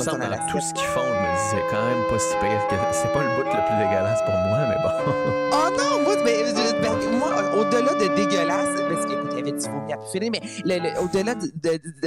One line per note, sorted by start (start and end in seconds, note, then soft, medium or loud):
0.00 0.33 A2 medium
0.00 0.36 E3 medium
0.00 0.33 C#4 soft
0.00 0.33 E4 soft
0.37 2.68 E3 medium
0.78 1.28 D5 medium
1.13 2.29 G#4 medium
1.28 1.57 C#5 medium
1.55 2.68 C5 medium
1.91 4.94 E4 soft
2.31 3.44 G#4 medium
2.68 3.82 E3 medium
2.68 3.18 D5 medium
3.18 3.41 C#5 medium
3.45 4.94 G#4 medium
3.45 5.02 E5 loud
3.82 4.21 G#3 medium
4.21 4.58 F#3 medium
4.58 4.98 E3 medium
4.98 7.29 D3 medium
4.98 5.77 C5 medium
5.77 6.91 D4 medium
5.77 6.50 D5 medium
6.14 8.46 F#3 medium
6.54 8.86 A3 medium
6.54 6.65 F#4 medium
6.54 6.65 A4 medium
6.54 6.95 D5 medium
6.92 8.08 D4 medium
6.92 7.34 C5 medium
7.30 9.57 D3 medium
7.30 9.63 D5 medium
8.09 9.24 D4 medium
8.47 9.58 F#3 medium
8.86 11.17 A3 medium
9.26 9.59 D4 medium
9.63 11.45 A2 medium
10.41 11.45 E4 medium
10.78 11.45 E3 medium
11.18 11.45 A3 medium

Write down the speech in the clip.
tout ce qu'ils font, je me dis, c'est quand même pas si pire. que C'est pas le bout le plus dégueulasse pour moi, mais bon. oh non, moi, mais, moi au-delà de dégueulasse, parce qu'écoute, il y avait du vomi à finir, mais au-delà du